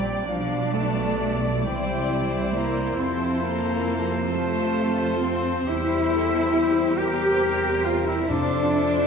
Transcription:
Already playing: A#1 A#2 G3 A#3 C4 G4 D5 G5
0.25 B1 B2 F3 D4 D5 F5
0.29 G3 D4
0.73 A3 A5
1.63 C2 C3 E3 G3 E4 C5 G5
2.54 A#3 A#5
2.98 F2 F3 C4 F4 A4 C5 C6
3.43 A#3 A#5
4.29 A3 F4 A4 A5
5.20 C4 C6
5.66 E2 C3 G3 E4 G4 C5 E6
6.12 A4
6.54 G4
6.97 G4 A#4 C5 G6
7.85 F4 F6
8.07 E4 E6
8.29 F2 F3 D4 F4 A4 C5 D6
8.74 E4 F4

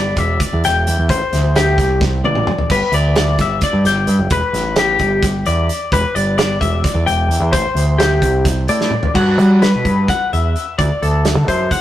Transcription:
Already playing: G1 D5
0.16 E1 E5, kick, closed hi-hat
0.40 D5, kick, closed hi-hat
0.53 E2
0.64 E1 G5, snare, closed hi-hat
0.87 E2, closed hi-hat
0.99 E2
1.09 A1 C5, kick, closed hi-hat
1.33 D2, snare, closed hi-hat
1.56 G4, snare, closed hi-hat
1.78 C2, kick, snare, closed hi-hat
2.01 kick, snare
2.24 A1 D5, high tom
2.35 mid tom
2.47 mid tom
2.58 floor tom
2.70 G1 B4, kick, closed hi-hat, splash
2.92 D2 D5, closed hi-hat
3.16 D5, snare, closed hi-hat
3.38 G1 E5, kick, snare, closed hi-hat
3.61 D5, kick, snare, closed hi-hat
3.73 G2
3.85 G1 G5, snare, closed hi-hat
4.07 G2, closed hi-hat
4.19 F#1
4.30 E1 B4, kick, closed hi-hat
4.53 A1, snare, closed hi-hat
4.76 G4, snare, closed hi-hat
4.99 G1, kick, closed hi-hat
5.23 kick, snare, closed hi-hat
5.46 E2 D5, closed hi-hat
5.69 closed hi-hat
5.92 E1 B4, kick, closed hi-hat
6.15 G1 D5, closed hi-hat
6.38 D5, snare, closed hi-hat
6.61 E1 E5, kick, closed hi-hat
6.84 D5, kick, snare, closed hi-hat
6.94 E2
7.06 E1 G5, closed hi-hat
7.28 E2, closed hi-hat
7.40 E2
7.52 A1 C5, kick, closed hi-hat
7.75 D2, closed hi-hat
7.98 G4, snare, closed hi-hat
8.22 C2, kick, closed hi-hat
8.45 kick, snare, closed hi-hat
8.68 A2 D5, closed hi-hat
8.81 snare
8.91 mid tom
9.03 floor tom
9.14 G2 F#4, kick, crash
9.39 G3, closed hi-hat
9.62 B4, snare, closed hi-hat
9.76 B2
9.85 G2, kick, closed hi-hat
10.08 F#5, kick, snare, closed hi-hat
10.33 E2 E5, closed hi-hat
10.56 closed hi-hat
10.79 D2 D5, kick, closed hi-hat
11.02 D2 A4, closed hi-hat
11.25 snare, closed hi-hat
11.37 D3
11.48 F#2 C5, kick, closed hi-hat
11.71 F#5, kick, closed hi-hat

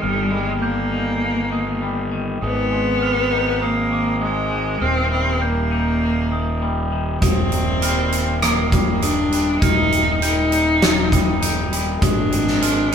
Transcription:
Already playing: D#4
0.00 G1 D#2 G3 F6
0.30 G3 G#3
0.61 A#3 G6
0.92 D#4
1.22 A#3
1.52 D#3 D#6
1.82 G3
2.12 D#3
2.41 G#1 G#2 B3 D#6
2.71 G#3
3.02 F6
3.31 D#4
3.61 A#3 D#6
3.91 D#3 D6
4.21 G#3 D#6
4.51 D#3
4.81 D#1 D#2 C4 F6
5.11 G3 C4
5.41 A#3 G6
5.71 D#4
6.02 A#3
6.31 D#3 D#6
6.62 G3
6.92 D#3
7.22 D#1 D#2 C4 D#6, kick, closed hi-hat
7.52 D#3, closed hi-hat
7.82 G3 F6, closed hi-hat
8.12 closed hi-hat
8.42 A#3 D#6, cross-stick, closed hi-hat
8.72 G3 D6, kick, closed hi-hat
9.02 D4 D#6, closed hi-hat
9.32 G3, closed hi-hat
9.62 D#1 D#2 D#4 F6, kick, closed hi-hat
9.92 D#3, closed hi-hat
10.22 G3 D#4 G6, closed hi-hat
10.52 D#4, closed hi-hat
10.82 A#3, snare, closed hi-hat
11.12 G3 D#6, kick, closed hi-hat
11.41 D#4, closed hi-hat
11.72 G3, closed hi-hat
12.01 G#1 G#2 D4 D#6, kick, closed hi-hat
12.31 D#3, closed hi-hat
12.48 snare
12.61 G#3 F6, closed hi-hat

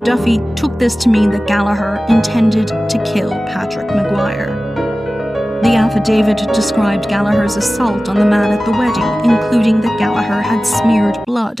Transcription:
Already playing: F2 F3 G#3 A#3 D4 G#4 A#4 A#5
0.02 G#5
0.17 D#1 D#2 G3
0.36 A#2
0.53 G4
0.70 A#4
0.84 A#5
1.00 G5
1.14 D#4 G4 B4 A#5
1.30 A#6
1.46 C#5 A#5
1.63 G5
1.78 D#5 A#5
1.96 A#4 G5
2.10 G#1 G#2 B4 D#5 G#5
2.27 G#4
2.41 B3
2.57 G#3
2.70 D#3 E5
2.87 B3
3.00 G#4 B4 D#5
3.16 B3
3.31 G#3 F#5
3.48 B3
3.61 G#4 E5
3.76 B3
3.89 C#2 D#5
4.04 E4 B4
4.18 C#4 C#5
4.33 G#3
4.47 G#2 B4
4.64 C#4
4.76 G#3 C#4 E4 A#4
4.93 E4
5.06 G#3 B4
5.20 C#4 D#5
5.35 G#3 C#5
5.50 C#4
5.63 C#2 C#5 D#5 G5
5.79 D#4
5.93 A#3
6.06 C#3 E5
6.19 A#3 D#5
6.34 C#3
6.48 A#3 G4 A#4 C#5
6.63 D#4 D#5
6.75 A#3 E5
6.92 C#3
7.04 A#3 D#5
7.20 C#3
7.32 B1 C#5
7.47 D#4 A#4
7.60 B3 B4
7.75 G#3
7.88 B2 A#4
8.03 B3
8.16 G#3 G#4 B4 D#5
8.31 D#4
8.43 G#3 G#5
8.60 B3 B5
8.73 G#3 A#5
8.88 B3 C#6
8.96 G#1
9.01 D#5 G#5 B5
9.16 D#4
9.28 G#4 B4 D#5 G#5
9.43 B3
9.57 G#3
9.73 B3
9.86 G#4 A#5
10.02 D#4 F#5
10.16 G#3 G#5
10.33 B3 A#5
10.44 G#4 B5
10.62 B3
10.73 A#1 D#5 G5 A#5
10.89 D#4
11.04 C#4
11.17 G3

